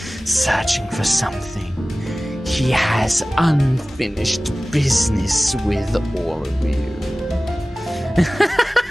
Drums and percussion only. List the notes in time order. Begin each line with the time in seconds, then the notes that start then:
0.07 snare
0.18 hi-hat pedal, ride
0.35 ride
0.47 ride
0.64 kick, ride
0.75 hi-hat pedal
0.92 snare, ride
1.04 ride
1.32 hi-hat pedal, ride
1.49 ride
1.61 ride
1.90 hi-hat pedal, ride
2.07 ride
2.18 ride
2.46 hi-hat pedal, ride
2.63 snare, ride
2.75 ride
2.91 snare
3.03 hi-hat pedal, ride
3.20 snare, ride
3.32 ride
3.60 hi-hat pedal, ride
3.77 ride
3.88 ride
4.17 hi-hat pedal, ride
4.34 ride
4.45 ride
4.55 snare
4.62 snare, ride
4.74 hi-hat pedal, ride
4.91 kick, ride
5.19 ride
5.31 hi-hat pedal, ride
5.47 kick, ride
5.59 ride
5.87 hi-hat pedal, ride
6.05 ride
6.16 ride
6.45 hi-hat pedal, ride
6.62 ride
6.73 ride
7.02 snare, hi-hat pedal, ride
7.18 kick, ride
7.30 ride
7.47 kick, ride
7.59 hi-hat pedal
7.76 ride
7.87 ride
8.16 hi-hat pedal, ride
8.33 snare